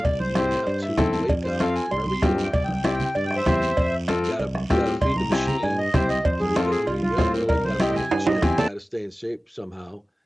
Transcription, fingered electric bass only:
\new Staff \with { instrumentName = "Fingered electric bass" } { \clef bass \time 4/4 \key f \major \tempo 4 = 193 c,2 g,4 e,4 | f,2 c,4 g,4 | c,2 g,4 e,4 | f,2 c,4 a,4 |
c,2 g,4 c,4 | f,2 c,4 a,4 | c,2 g,4 e,4 | }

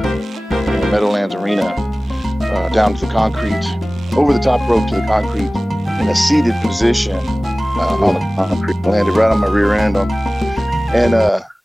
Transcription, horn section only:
\new Staff \with { instrumentName = "Horn section" } { \time 4/4 \key f \minor \tempo 4 = 191 <g' bes' c''>8 r4 <g' bes' c''>8 <g' bes' c''>8 <g' bes' c''>8 r4 | r1 | r1 | r1 |
r1 | r1 | r1 | r1 |
r1 | }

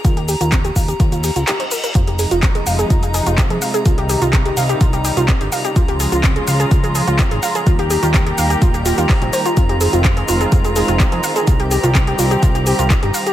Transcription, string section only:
\new Staff \with { instrumentName = "String section" } { \clef bass \time 4/4 \key f \minor \tempo 4 = 126 << { r1 | <f aes ees'>1 | <ees g ees'>1 | <f aes f'>1 |
<g bes g'>1 | <aes c' f'>1 | <g c' g'>1 | } \\ { r1 | c1~ | c1 | des1 |
ees1~ | ees1~ | ees1 | } >> }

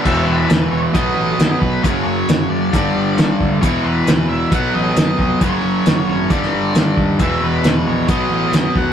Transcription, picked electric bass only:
\new Staff \with { instrumentName = "Picked electric bass" } { \clef bass \time 4/4 \key b \mixolydian \tempo 4 = 134 e,,8 e,,8 e,,8 e,,8 b,,8 a,,8 fis,8 b,,8 | fis,,8 fis,,8 fis,,8 fis,,8 g,,8 g,,8 g,,8 d,8 | e,,8 e,,8 e,,8 e,,8 b,,8 a,,8 fis,8 f,,8 | fis,,8 fis,,8 fis,,8 gis,,8 g,,8 g,,8 g,,8 dis,8 |
e,,8 e,,8 e,,8 ais,,8 b,,8 a,,8 fis,8 e,,8 | }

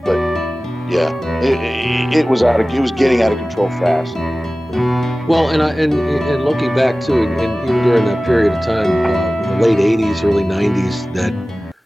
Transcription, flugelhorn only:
\new Staff \with { instrumentName = "Flugelhorn" } { \time 5/4 \key e \dorian \tempo 4 = 102 d''4 r8 cis''8 b'8 g'4~ g'16 a'8. g'8 | fis'8 e'2 r2 r8 | d''4 d''8 cis''8 b'16 cis''8 d''16 e''2~ | e''1 r4 | }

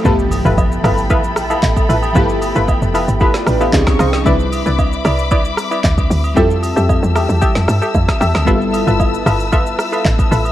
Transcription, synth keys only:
\new Staff \with { instrumentName = "Synth keys" } { \time 4/4 \key g \mixolydian \tempo 4 = 114 << { r1 | r2 <g' e''>16 <f' d''>16 <d' b'>16 <b g'>8 r8. | r1 | r1 |
r1 | } \\ { <f a b e' g'>1 | <f a b e' g'>2. <f c' des' ees' aes'>4 | <g c' d' e' b'>1 | <g c' e' f' a'>1 |
<g b e' f' g' a'>1 | } >> }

